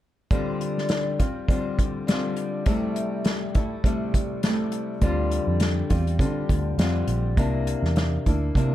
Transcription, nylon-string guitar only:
0, 0, Header, 1, 2, 480
1, 0, Start_track
1, 0, Key_signature, -1, "minor"
1, 0, Tempo, 588813
1, 251, Time_signature, 4, 2, 24, 8
1, 7125, End_track
2, 0, Start_track
2, 0, Title_t, "Nylon-string guitar"
2, 0, Program_c, 0, 24
2, 253, Note_on_c, 0, 50, 69
2, 258, Note_on_c, 0, 55, 80
2, 260, Note_on_c, 0, 60, 74
2, 266, Note_on_c, 0, 65, 70
2, 960, Note_off_c, 0, 65, 0
2, 969, Note_on_c, 0, 65, 43
2, 973, Note_off_c, 0, 50, 0
2, 975, Note_off_c, 0, 60, 0
2, 978, Note_on_c, 0, 60, 41
2, 981, Note_off_c, 0, 55, 0
2, 984, Note_on_c, 0, 55, 41
2, 1203, Note_off_c, 0, 55, 0
2, 1207, Note_on_c, 0, 50, 50
2, 1209, Note_off_c, 0, 60, 0
2, 1211, Note_off_c, 0, 65, 0
2, 1213, Note_on_c, 0, 55, 51
2, 1219, Note_on_c, 0, 60, 55
2, 1226, Note_on_c, 0, 65, 56
2, 1679, Note_off_c, 0, 50, 0
2, 1688, Note_on_c, 0, 50, 54
2, 1693, Note_off_c, 0, 55, 0
2, 1697, Note_on_c, 0, 55, 59
2, 1699, Note_off_c, 0, 65, 0
2, 1702, Note_off_c, 0, 60, 0
2, 1705, Note_on_c, 0, 60, 57
2, 1711, Note_on_c, 0, 65, 63
2, 2166, Note_off_c, 0, 50, 0
2, 2169, Note_on_c, 0, 48, 72
2, 2173, Note_off_c, 0, 55, 0
2, 2175, Note_off_c, 0, 60, 0
2, 2176, Note_off_c, 0, 65, 0
2, 2176, Note_on_c, 0, 55, 76
2, 2179, Note_on_c, 0, 57, 78
2, 2179, Note_on_c, 0, 64, 78
2, 2887, Note_off_c, 0, 64, 0
2, 2890, Note_on_c, 0, 64, 43
2, 2891, Note_off_c, 0, 48, 0
2, 2900, Note_off_c, 0, 57, 0
2, 2903, Note_on_c, 0, 57, 38
2, 2908, Note_off_c, 0, 55, 0
2, 2911, Note_on_c, 0, 55, 38
2, 3126, Note_off_c, 0, 55, 0
2, 3128, Note_on_c, 0, 48, 50
2, 3131, Note_off_c, 0, 57, 0
2, 3131, Note_off_c, 0, 64, 0
2, 3135, Note_on_c, 0, 55, 54
2, 3140, Note_on_c, 0, 57, 55
2, 3150, Note_on_c, 0, 64, 53
2, 3601, Note_off_c, 0, 48, 0
2, 3611, Note_on_c, 0, 48, 55
2, 3614, Note_off_c, 0, 55, 0
2, 3618, Note_on_c, 0, 55, 54
2, 3623, Note_off_c, 0, 57, 0
2, 3626, Note_off_c, 0, 64, 0
2, 3626, Note_on_c, 0, 57, 63
2, 3629, Note_on_c, 0, 64, 57
2, 4092, Note_off_c, 0, 48, 0
2, 4096, Note_on_c, 0, 50, 75
2, 4098, Note_off_c, 0, 55, 0
2, 4100, Note_off_c, 0, 57, 0
2, 4101, Note_on_c, 0, 55, 76
2, 4103, Note_on_c, 0, 60, 78
2, 4107, Note_off_c, 0, 64, 0
2, 4110, Note_on_c, 0, 65, 74
2, 4794, Note_off_c, 0, 65, 0
2, 4804, Note_on_c, 0, 65, 46
2, 4813, Note_off_c, 0, 60, 0
2, 4816, Note_on_c, 0, 60, 45
2, 4825, Note_off_c, 0, 55, 0
2, 4828, Note_on_c, 0, 55, 34
2, 4841, Note_off_c, 0, 50, 0
2, 5043, Note_off_c, 0, 55, 0
2, 5047, Note_on_c, 0, 50, 50
2, 5048, Note_off_c, 0, 65, 0
2, 5051, Note_off_c, 0, 60, 0
2, 5052, Note_on_c, 0, 55, 55
2, 5061, Note_on_c, 0, 60, 61
2, 5062, Note_on_c, 0, 65, 56
2, 5526, Note_off_c, 0, 50, 0
2, 5529, Note_on_c, 0, 50, 54
2, 5535, Note_off_c, 0, 55, 0
2, 5537, Note_off_c, 0, 65, 0
2, 5538, Note_on_c, 0, 55, 60
2, 5542, Note_off_c, 0, 60, 0
2, 5545, Note_on_c, 0, 60, 62
2, 5548, Note_on_c, 0, 65, 63
2, 6012, Note_on_c, 0, 48, 75
2, 6014, Note_off_c, 0, 55, 0
2, 6018, Note_on_c, 0, 58, 71
2, 6020, Note_off_c, 0, 60, 0
2, 6020, Note_off_c, 0, 65, 0
2, 6023, Note_on_c, 0, 62, 88
2, 6025, Note_on_c, 0, 64, 77
2, 6036, Note_off_c, 0, 50, 0
2, 6732, Note_off_c, 0, 48, 0
2, 6734, Note_off_c, 0, 64, 0
2, 6735, Note_off_c, 0, 58, 0
2, 6737, Note_on_c, 0, 64, 44
2, 6745, Note_off_c, 0, 62, 0
2, 6748, Note_on_c, 0, 62, 43
2, 6758, Note_on_c, 0, 58, 36
2, 6971, Note_off_c, 0, 58, 0
2, 6971, Note_on_c, 0, 48, 54
2, 6975, Note_off_c, 0, 64, 0
2, 6976, Note_off_c, 0, 62, 0
2, 6981, Note_on_c, 0, 58, 55
2, 6986, Note_on_c, 0, 62, 55
2, 6992, Note_on_c, 0, 64, 57
2, 7125, Note_off_c, 0, 48, 0
2, 7125, Note_off_c, 0, 58, 0
2, 7125, Note_off_c, 0, 62, 0
2, 7125, Note_off_c, 0, 64, 0
2, 7125, End_track
0, 0, End_of_file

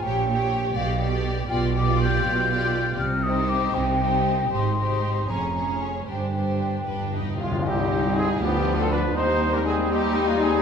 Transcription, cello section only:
0, 0, Header, 1, 2, 480
1, 0, Start_track
1, 0, Key_signature, -3, "minor"
1, 0, Tempo, 481155
1, 38, Time_signature, 6, 3, 24, 8
1, 997, Tempo, 499168
1, 3397, Tempo, 513699
1, 5317, Tempo, 529101
1, 7237, Tempo, 498339
1, 10072, End_track
2, 0, Start_track
2, 0, Title_t, "Cello section"
2, 0, Program_c, 0, 48
2, 32, Note_on_c, 0, 46, 76
2, 669, Note_off_c, 0, 46, 0
2, 747, Note_on_c, 0, 47, 72
2, 1385, Note_off_c, 0, 47, 0
2, 1477, Note_on_c, 0, 47, 77
2, 2129, Note_off_c, 0, 47, 0
2, 2217, Note_on_c, 0, 47, 71
2, 2837, Note_off_c, 0, 47, 0
2, 2912, Note_on_c, 0, 48, 79
2, 3544, Note_off_c, 0, 48, 0
2, 3635, Note_on_c, 0, 48, 67
2, 4274, Note_off_c, 0, 48, 0
2, 4355, Note_on_c, 0, 44, 76
2, 4988, Note_off_c, 0, 44, 0
2, 5071, Note_on_c, 0, 41, 57
2, 5709, Note_off_c, 0, 41, 0
2, 5801, Note_on_c, 0, 43, 58
2, 6437, Note_off_c, 0, 43, 0
2, 6519, Note_on_c, 0, 43, 48
2, 7154, Note_off_c, 0, 43, 0
2, 7236, Note_on_c, 0, 36, 68
2, 7924, Note_off_c, 0, 36, 0
2, 7973, Note_on_c, 0, 38, 62
2, 8687, Note_on_c, 0, 39, 69
2, 8689, Note_off_c, 0, 38, 0
2, 10072, Note_off_c, 0, 39, 0
2, 10072, End_track
0, 0, End_of_file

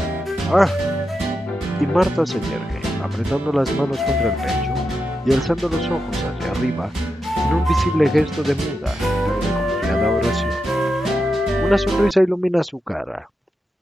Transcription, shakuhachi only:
0, 0, Header, 1, 2, 480
1, 0, Start_track
1, 0, Tempo, 410678
1, 920, Time_signature, 4, 2, 24, 8
1, 14152, End_track
2, 0, Start_track
2, 0, Title_t, "Shakuhachi"
2, 0, Program_c, 0, 77
2, 3, Note_on_c, 0, 75, 87
2, 289, Note_off_c, 0, 75, 0
2, 296, Note_on_c, 0, 67, 86
2, 388, Note_off_c, 0, 67, 0
2, 775, Note_on_c, 0, 74, 95
2, 1214, Note_off_c, 0, 74, 0
2, 1257, Note_on_c, 0, 76, 83
2, 1695, Note_off_c, 0, 76, 0
2, 4629, Note_on_c, 0, 76, 94
2, 5063, Note_off_c, 0, 76, 0
2, 5107, Note_on_c, 0, 78, 96
2, 5542, Note_off_c, 0, 78, 0
2, 8466, Note_on_c, 0, 81, 97
2, 8901, Note_off_c, 0, 81, 0
2, 8940, Note_on_c, 0, 84, 94
2, 9377, Note_off_c, 0, 84, 0
2, 10527, Note_on_c, 0, 71, 104
2, 10851, Note_on_c, 0, 72, 94
2, 10869, Note_off_c, 0, 71, 0
2, 10956, Note_off_c, 0, 72, 0
2, 10956, Note_on_c, 0, 72, 75
2, 11015, Note_on_c, 0, 74, 105
2, 11032, Note_off_c, 0, 72, 0
2, 11490, Note_on_c, 0, 76, 105
2, 11508, Note_off_c, 0, 74, 0
2, 11965, Note_off_c, 0, 76, 0
2, 11974, Note_on_c, 0, 74, 96
2, 12414, Note_off_c, 0, 74, 0
2, 12458, Note_on_c, 0, 72, 103
2, 12946, Note_on_c, 0, 76, 97
2, 12963, Note_off_c, 0, 72, 0
2, 13426, Note_on_c, 0, 74, 101
2, 13443, Note_off_c, 0, 76, 0
2, 13892, Note_off_c, 0, 74, 0
2, 13903, Note_on_c, 0, 72, 89
2, 14152, Note_off_c, 0, 72, 0
2, 14152, End_track
0, 0, End_of_file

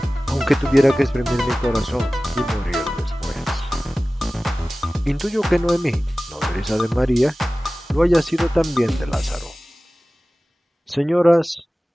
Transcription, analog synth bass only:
0, 0, Header, 1, 2, 480
1, 0, Start_track
1, 0, Tempo, 491803
1, 991, Time_signature, 4, 2, 24, 8
1, 10929, End_track
2, 0, Start_track
2, 0, Title_t, "Analog synth bass"
2, 0, Program_c, 0, 38
2, 271, Note_on_c, 0, 40, 97
2, 398, Note_on_c, 0, 35, 81
2, 412, Note_off_c, 0, 40, 0
2, 476, Note_off_c, 0, 35, 0
2, 637, Note_on_c, 0, 40, 78
2, 716, Note_off_c, 0, 40, 0
2, 876, Note_on_c, 0, 28, 82
2, 955, Note_off_c, 0, 28, 0
2, 1230, Note_on_c, 0, 28, 94
2, 1317, Note_off_c, 0, 28, 0
2, 1357, Note_on_c, 0, 28, 86
2, 1435, Note_off_c, 0, 28, 0
2, 1711, Note_on_c, 0, 28, 98
2, 1798, Note_off_c, 0, 28, 0
2, 1837, Note_on_c, 0, 26, 82
2, 1915, Note_off_c, 0, 26, 0
2, 2190, Note_on_c, 0, 28, 98
2, 2277, Note_off_c, 0, 28, 0
2, 2316, Note_on_c, 0, 28, 81
2, 2395, Note_off_c, 0, 28, 0
2, 2556, Note_on_c, 0, 26, 79
2, 2635, Note_off_c, 0, 26, 0
2, 2797, Note_on_c, 0, 26, 83
2, 2875, Note_off_c, 0, 26, 0
2, 3152, Note_on_c, 0, 28, 96
2, 3238, Note_off_c, 0, 28, 0
2, 3277, Note_on_c, 0, 28, 84
2, 3355, Note_off_c, 0, 28, 0
2, 3631, Note_on_c, 0, 28, 96
2, 3717, Note_off_c, 0, 28, 0
2, 3757, Note_on_c, 0, 28, 81
2, 3836, Note_off_c, 0, 28, 0
2, 4112, Note_on_c, 0, 33, 99
2, 4198, Note_off_c, 0, 33, 0
2, 4236, Note_on_c, 0, 33, 83
2, 4315, Note_off_c, 0, 33, 0
2, 4476, Note_on_c, 0, 40, 77
2, 4555, Note_off_c, 0, 40, 0
2, 4717, Note_on_c, 0, 40, 84
2, 4795, Note_off_c, 0, 40, 0
2, 10929, End_track
0, 0, End_of_file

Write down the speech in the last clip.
aunque tuviera que exprimir mi corazón y morir después. Intuyo que Noemí, nodriza de María, lo haya sido también de Lázaro. Señoras,